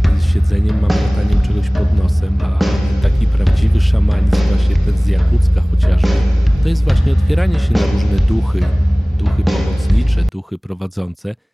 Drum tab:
SD |----o-------o---|----o-------o---|----o-------o---|
FT |o--o----o--o----|o--o----o--o----|o--o----o--o----|
BD |o-----o-------o-|o-----o-------o-|o-----o-------o-|